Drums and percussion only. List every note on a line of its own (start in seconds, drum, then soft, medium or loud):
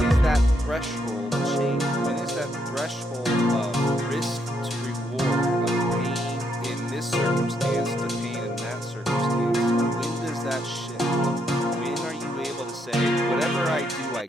0.11 kick loud
0.11 cross-stick medium
0.11 shaker soft
0.24 shaker soft
0.35 open hi-hat medium
0.35 shaker medium
0.48 shaker soft
0.59 shaker soft
0.83 open hi-hat medium
0.83 shaker medium
0.97 shaker soft
1.08 shaker soft
1.32 open hi-hat medium
1.32 shaker medium
1.45 shaker soft
1.56 shaker soft
1.80 open hi-hat medium
1.80 shaker medium
1.93 shaker soft
2.04 shaker soft
2.18 shaker soft
2.29 open hi-hat medium
2.29 shaker medium
2.42 shaker soft
2.53 shaker soft
2.66 shaker soft
2.77 open hi-hat medium
2.77 shaker medium
2.90 shaker soft
3.01 shaker soft
3.14 shaker soft
3.25 open hi-hat medium
3.25 shaker medium
3.39 shaker soft
3.50 shaker soft
3.63 shaker soft
3.74 open hi-hat medium
3.74 shaker medium
3.87 shaker soft
3.98 shaker soft
4.11 shaker soft
4.22 open hi-hat medium
4.22 shaker medium
4.35 shaker soft
4.46 shaker soft
4.71 open hi-hat medium
4.71 shaker medium
4.84 shaker soft
4.95 shaker soft
5.19 open hi-hat medium
5.19 shaker medium
5.32 shaker soft
5.43 shaker soft
5.67 open hi-hat medium
5.67 shaker medium
5.80 shaker soft
5.92 shaker soft
6.05 shaker soft
6.16 open hi-hat medium
6.16 shaker medium
6.29 shaker soft
6.40 shaker soft
6.53 shaker soft
6.64 open hi-hat medium
6.64 shaker medium
6.77 shaker soft
6.88 shaker soft
7.02 shaker soft
7.13 open hi-hat medium
7.13 shaker medium
7.26 shaker soft
7.37 shaker soft
7.50 shaker soft
7.61 open hi-hat medium
7.61 shaker medium
7.74 shaker soft
7.85 shaker soft
7.98 shaker soft
8.09 open hi-hat medium
8.09 shaker medium
8.23 shaker soft
8.34 shaker soft
8.58 open hi-hat medium
8.58 shaker medium
8.71 shaker soft
8.82 shaker soft
9.06 open hi-hat medium
9.06 shaker medium
9.19 shaker soft
9.30 shaker soft
9.54 open hi-hat medium
9.54 shaker medium
9.68 shaker soft
9.79 shaker soft
9.92 shaker soft
10.03 open hi-hat medium
10.03 shaker medium
10.16 shaker soft
10.27 shaker soft
10.40 shaker soft
10.51 open hi-hat medium
10.51 shaker medium
10.64 shaker soft
10.75 shaker soft
10.88 shaker soft
11.00 open hi-hat medium
11.00 shaker medium
11.13 shaker soft
11.24 shaker soft
11.37 shaker soft
11.48 open hi-hat medium
11.48 shaker medium
11.61 shaker soft
11.72 shaker soft
11.85 shaker soft
11.96 open hi-hat medium
11.96 shaker medium
12.09 shaker soft
12.21 shaker soft
12.45 open hi-hat medium
12.45 shaker medium
12.58 shaker soft
12.69 shaker soft
12.93 open hi-hat medium
12.93 shaker medium
13.06 shaker soft
13.17 shaker soft
13.41 open hi-hat medium
13.41 shaker medium
13.55 shaker soft
13.66 shaker soft
13.79 shaker soft
13.90 open hi-hat medium
13.90 shaker medium
14.03 shaker soft
14.14 shaker soft